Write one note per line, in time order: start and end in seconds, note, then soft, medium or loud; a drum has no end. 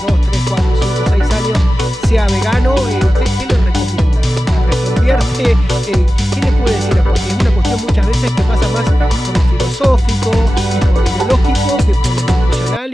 0.00 7.85 B5 medium
0.08 0.29 B1 medium
0.08 0.22 D4 loud
0.08 2.02 A4 medium
0.08 0.23 A4 loud
0.08 0.23 B4 loud
0.08 2.02 D5 medium
0.08 kick loud
0.08 closed hi-hat medium
0.23 closed hi-hat soft
0.33 0.53 B2 medium
0.33 muted clean electric guitar stroke soft
0.33 open hi-hat loud
0.47 muted clean electric guitar stroke medium
0.47 closed hi-hat medium
0.57 0.78 B1 medium
0.57 1.03 D4 loud
0.57 1.04 F#4 medium
0.57 1.04 A4 medium
0.57 1.04 B4 medium
0.57 1.04 F#5 loud
0.57 muted clean electric guitar stroke soft
0.57 kick loud
0.57 snare loud
0.57 closed hi-hat medium
0.71 muted clean electric guitar stroke soft
0.82 1.02 B2 loud
0.82 1.06 D4 medium
0.82 1.06 A4 medium
0.82 1.07 D5 loud
0.82 open hi-hat loud
0.96 closed hi-hat medium
1.06 1.32 B1 medium
1.06 1.14 D4 medium
1.06 1.14 F#4 medium
1.06 1.14 A4 medium
1.06 1.14 B4 medium
1.06 1.14 F#5 loud
1.06 kick loud
1.06 closed hi-hat medium
1.20 1.26 D4 medium
1.20 1.26 F#4 medium
1.20 1.26 A4 medium
1.20 1.26 B4 medium
1.20 1.26 F#5 loud
1.30 1.57 B2 medium
1.30 muted clean electric guitar stroke loud
1.30 open hi-hat loud
1.44 muted clean electric guitar stroke soft
1.44 closed hi-hat medium
1.55 1.75 B1 loud
1.55 1.69 D4 medium
1.55 1.69 A4 medium
1.55 1.69 D5 medium
1.55 kick loud
1.55 snare loud
1.55 closed hi-hat medium
1.79 1.91 B2 medium
1.79 1.87 D4 medium
1.79 1.87 F#4 medium
1.79 1.87 A4 medium
1.79 1.87 B4 medium
1.79 1.87 F#5 medium
1.79 muted clean electric guitar stroke soft
1.79 open hi-hat loud
1.93 closed hi-hat medium
2.03 2.24 G1 medium
2.03 3.97 G3 medium
2.03 2.17 F#4 loud
2.03 2.18 G4 medium
2.03 2.18 B4 loud
2.03 3.97 F#5 medium
2.03 kick loud
2.03 closed hi-hat medium
2.18 closed hi-hat soft
2.28 2.49 G2 medium
2.28 muted clean electric guitar stroke soft
2.28 open hi-hat loud
2.41 muted clean electric guitar stroke medium
2.41 closed hi-hat medium
2.52 2.73 G1 medium
2.52 2.99 G3 medium
2.52 2.99 D4 loud
2.52 2.99 A4 medium
2.52 2.99 B4 medium
2.52 2.99 F#5 loud
2.52 muted clean electric guitar stroke soft
2.52 kick loud
2.52 snare loud
2.52 closed hi-hat medium
2.66 muted clean electric guitar stroke soft
2.77 2.97 G2 loud
2.77 3.01 F#4 medium
2.77 3.01 G4 medium
2.77 3.02 B4 loud
2.77 open hi-hat loud
2.91 closed hi-hat medium
3.01 3.13 G1 loud
3.01 3.09 D4 medium
3.01 3.09 G4 medium
3.01 3.09 A4 medium
3.01 3.09 B4 medium
3.01 3.09 F#5 loud
3.01 kick loud
3.01 snare medium
3.01 closed hi-hat medium
3.15 3.21 D4 medium
3.15 3.21 G4 medium
3.15 3.21 A4 medium
3.15 3.21 B4 medium
3.15 3.21 F#5 medium
3.15 closed hi-hat soft
3.25 3.37 G2 medium
3.25 muted clean electric guitar stroke loud
3.25 open hi-hat loud
3.39 muted clean electric guitar stroke soft
3.39 muted fingered electric bass stroke soft
3.39 closed hi-hat soft
3.50 3.61 G1 medium
3.50 3.64 F#4 medium
3.50 3.64 G4 medium
3.50 3.64 A4 medium
3.50 kick loud
3.50 snare loud
3.50 closed hi-hat medium
3.74 3.95 G2 medium
3.74 3.82 D4 medium
3.74 3.82 G4 medium
3.74 3.82 A4 medium
3.74 3.82 B4 medium
3.74 3.82 F#5 medium
3.74 muted clean electric guitar stroke soft
3.74 open hi-hat loud
3.88 closed hi-hat soft
3.98 4.19 B1 medium
3.98 4.12 D4 loud
3.98 5.92 A4 medium
3.98 4.13 A4 medium
3.98 4.13 B4 loud
3.98 5.92 D5 medium
3.98 kick loud
3.98 closed hi-hat medium
4.13 closed hi-hat soft
4.23 4.44 B2 medium
4.23 muted clean electric guitar stroke soft
4.23 open hi-hat loud
4.37 muted clean electric guitar stroke medium
4.37 closed hi-hat medium
4.47 4.68 B1 medium
4.47 4.94 D4 loud
4.47 4.94 F#4 medium
4.47 4.94 A4 medium
4.47 4.94 B4 medium
4.47 4.94 F#5 loud
4.47 muted clean electric guitar stroke soft
4.47 kick loud
4.47 snare loud
4.47 closed hi-hat medium
4.61 muted clean electric guitar stroke soft
4.71 4.92 B2 loud
4.71 4.96 D4 medium
4.71 4.96 A4 medium
4.71 4.97 B4 loud
4.71 open hi-hat loud
4.86 closed hi-hat soft
4.96 5.22 B1 medium
4.96 5.04 D4 medium
4.96 5.04 F#4 medium
4.96 5.04 A4 medium
4.96 5.04 B4 medium
4.96 5.04 F#5 loud
4.96 kick loud
4.96 closed hi-hat medium
5.10 5.16 D4 medium
5.10 5.16 F#4 medium
5.10 5.16 A4 medium
5.10 5.16 B4 medium
5.10 5.16 F#5 loud
5.20 5.47 B2 medium
5.20 muted clean electric guitar stroke loud
5.20 open hi-hat loud
5.34 muted clean electric guitar stroke soft
5.34 closed hi-hat soft
5.45 5.66 B1 medium
5.45 5.59 D4 medium
5.45 5.59 A4 medium
5.45 5.59 D5 medium
5.45 kick loud
5.45 snare loud
5.45 closed hi-hat medium
5.69 5.81 B2 medium
5.69 5.77 D4 medium
5.69 5.77 F#4 medium
5.69 5.77 A4 medium
5.69 5.77 B4 medium
5.69 5.77 F#5 medium
5.69 muted clean electric guitar stroke soft
5.69 open hi-hat loud
5.83 closed hi-hat medium
5.93 6.14 G1 loud
5.93 7.87 G3 medium
5.93 6.08 F#4 loud
5.93 6.08 G4 medium
5.93 6.08 B4 loud
5.93 7.87 F#5 medium
5.93 kick loud
5.93 closed hi-hat medium
6.08 closed hi-hat soft
6.18 6.39 G2 medium
6.18 muted clean electric guitar stroke soft
6.18 open hi-hat loud
6.32 muted clean electric guitar stroke medium
6.32 closed hi-hat medium
6.42 6.63 G1 medium
6.42 6.89 G3 medium
6.42 6.89 D4 loud
6.42 6.89 A4 medium
6.42 6.89 B4 medium
6.42 6.89 F#5 loud
6.42 muted clean electric guitar stroke soft
6.42 kick loud
6.42 snare loud
6.42 closed hi-hat medium
6.56 muted clean electric guitar stroke soft
6.66 6.88 G2 loud
6.66 6.91 F#4 medium
6.66 6.91 G4 medium
6.66 6.92 A4 loud
6.66 open hi-hat loud
6.81 closed hi-hat medium
6.91 7.18 G1 loud
6.91 6.99 D4 medium
6.91 6.99 G4 medium
6.91 6.99 A4 medium
6.91 6.99 B4 medium
6.91 6.99 F#5 loud
6.91 kick loud
6.91 snare medium
6.91 closed hi-hat medium
7.05 7.11 D4 medium
7.05 7.11 G4 medium
7.05 7.11 A4 medium
7.05 7.11 B4 medium
7.05 7.11 F#5 loud
7.15 7.42 G2 medium
7.15 muted clean electric guitar stroke loud
7.15 open hi-hat loud
7.29 muted clean electric guitar stroke soft
7.29 closed hi-hat medium
7.40 7.61 G1 loud
7.40 7.54 F#4 medium
7.40 7.54 G4 medium
7.40 7.54 B4 medium
7.40 kick loud
7.40 snare loud
7.40 closed hi-hat medium
7.64 7.76 G2 medium
7.64 7.72 D4 medium
7.64 7.72 G4 medium
7.64 7.72 A4 medium
7.64 7.72 B4 medium
7.64 7.72 F#5 medium
7.64 muted clean electric guitar stroke soft
7.64 open hi-hat loud
7.78 closed hi-hat medium
7.88 8.10 B1 medium
7.88 8.03 D4 loud
7.88 8.03 A4 loud
7.88 9.82 A4 medium
7.88 8.03 B4 loud
7.88 9.82 D5 medium
7.88 9.82 B5 medium
7.88 kick loud
7.88 closed hi-hat medium
8.03 closed hi-hat soft
8.13 8.34 B2 medium
8.13 muted clean electric guitar stroke soft
8.13 open hi-hat loud
8.27 muted clean electric guitar stroke medium
8.27 closed hi-hat medium
8.37 8.58 B1 medium
8.37 8.84 D4 loud
8.37 8.84 F#4 medium
8.37 8.84 A4 medium
8.37 8.84 B4 medium
8.37 8.85 F#5 loud
8.37 muted clean electric guitar stroke soft
8.37 kick loud
8.37 snare loud
8.37 closed hi-hat medium
8.51 muted clean electric guitar stroke soft
8.62 8.83 B2 loud
8.62 8.86 D4 medium
8.62 8.87 A4 medium
8.62 8.87 B4 medium
8.62 open hi-hat loud
8.76 closed hi-hat medium
8.86 9.13 B1 medium
8.86 8.94 D4 medium
8.86 8.94 F#4 medium
8.86 8.94 A4 medium
8.86 8.94 B4 medium
8.86 8.94 F#5 medium
8.86 kick loud
8.86 closed hi-hat medium
9.00 9.06 D4 medium
9.00 9.06 F#4 medium
9.00 9.06 A4 medium
9.00 9.06 B4 medium
9.00 9.06 F#5 loud
9.10 9.37 B2 medium
9.10 muted clean electric guitar stroke loud
9.10 open hi-hat loud
9.24 muted clean electric guitar stroke soft
9.24 closed hi-hat medium
9.35 9.56 B1 loud
9.35 9.49 D4 medium
9.35 9.49 A4 medium
9.35 9.50 B4 medium
9.35 kick loud
9.35 snare loud
9.35 closed hi-hat medium
9.59 9.71 B2 medium
9.59 9.67 D4 medium
9.59 9.67 F#4 medium
9.59 9.67 A4 medium
9.59 9.67 B4 medium
9.59 9.68 F#5 medium
9.59 muted clean electric guitar stroke soft
9.59 open hi-hat loud
9.74 closed hi-hat medium
9.83 10.05 G1 medium
9.83 11.77 G3 medium
9.83 9.98 F#4 loud
9.83 9.98 G4 loud
9.83 9.98 B4 loud
9.83 11.77 F#5 medium
9.83 12.77 B5 medium
9.83 kick loud
9.83 closed hi-hat medium
9.98 closed hi-hat soft
10.08 10.29 G2 medium
10.08 muted clean electric guitar stroke soft
10.08 open hi-hat loud
10.22 muted clean electric guitar stroke medium
10.22 closed hi-hat medium
10.33 10.53 G1 medium
10.33 10.79 G3 medium
10.33 10.79 D4 loud
10.33 10.79 A4 medium
10.33 10.79 B4 medium
10.33 10.79 F#5 loud
10.33 muted clean electric guitar stroke soft
10.33 kick loud
10.33 snare loud
10.33 closed hi-hat medium
10.46 muted clean electric guitar stroke soft
10.46 closed hi-hat soft
10.57 10.78 G2 loud
10.57 10.82 F#4 medium
10.57 10.82 G4 medium
10.57 10.82 B4 loud
10.57 open hi-hat loud
10.71 closed hi-hat medium
10.81 11.08 G1 medium
10.81 10.89 D4 medium
10.81 10.89 G4 medium
10.81 10.89 A4 medium
10.81 10.89 B4 medium
10.81 10.89 F#5 loud
10.81 kick loud
10.81 snare medium
10.81 closed hi-hat medium
10.95 11.01 D4 medium
10.95 11.01 G4 medium
10.95 11.01 A4 medium
10.95 11.01 B4 medium
10.95 11.02 F#5 loud
10.95 closed hi-hat soft
11.06 11.27 G2 loud
11.06 muted clean electric guitar stroke loud
11.06 open hi-hat loud
11.20 11.29 D4 medium
11.20 11.29 G4 medium
11.20 11.29 A4 medium
11.20 11.29 B4 medium
11.20 11.29 F#5 medium
11.20 muted clean electric guitar stroke soft
11.20 closed hi-hat medium
11.30 11.51 G1 medium
11.30 11.44 F#4 medium
11.30 11.44 G4 medium
11.30 11.45 A4 medium
11.30 kick loud
11.30 snare loud
11.30 closed hi-hat medium
11.44 11.78 G3 medium
11.44 11.78 D4 loud
11.44 11.78 A4 medium
11.44 11.78 B4 medium
11.44 11.78 F#5 loud
11.44 closed hi-hat soft
11.55 11.66 G2 loud
11.55 muted clean electric guitar stroke soft
11.55 open hi-hat loud
11.69 closed hi-hat medium
11.79 12.00 B1 medium
11.79 11.93 D4 loud
11.79 12.77 A4 medium
11.79 11.93 A4 loud
11.79 11.93 B4 loud
11.79 12.77 D5 medium
11.79 kick loud
11.79 closed hi-hat medium
11.79 shaker soft
11.93 closed hi-hat soft
12.03 12.24 B2 medium
12.03 muted clean electric guitar stroke soft
12.03 open hi-hat loud
12.03 shaker medium
12.17 muted clean electric guitar stroke medium
12.17 closed hi-hat medium
12.17 shaker soft
12.28 12.49 B1 medium
12.28 12.74 D4 loud
12.28 12.74 F#4 medium
12.28 12.74 A4 medium
12.28 12.75 B4 medium
12.28 12.75 F#5 loud
12.28 muted clean electric guitar stroke soft
12.28 kick loud
12.28 snare loud
12.28 closed hi-hat medium
12.28 shaker soft
12.42 muted clean electric guitar stroke soft
12.52 12.73 B2 loud
12.52 12.77 D4 medium
12.52 12.77 A4 medium
12.52 12.77 D5 medium
12.52 open hi-hat loud
12.52 shaker medium
12.66 closed hi-hat medium
12.66 shaker soft